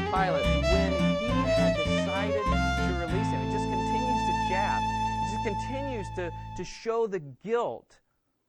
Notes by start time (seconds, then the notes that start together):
Already playing: F2
0.06 G#4
0.16 E2 E3 B3 D4 G#4
0.25 C#5
0.36 D5
0.43 C2 E3 B3 D4 G#4
0.62 E5
0.70 D2 D3 F3 C4 D4 A4
0.91 D5
0.99 D3 F3 C4 D4 A4
1.27 A1 D3 F3 C4 D4 A4 C5
1.47 E5
1.56 D3 F3 C4 D4 A4
1.77 D5
1.85 F2 F3 C4 D#4 A4 D5
1.98 D#5
2.09 D5
2.15 F3 C4 D#4 A4
2.29 C#5
2.40 C5
2.46 C2 F3 C4 D#4 A4
2.52 F5
2.77 F3 C4 D#4 A4
3.08 A1 A2 E3 A3 C4 E4 A4
3.13 A5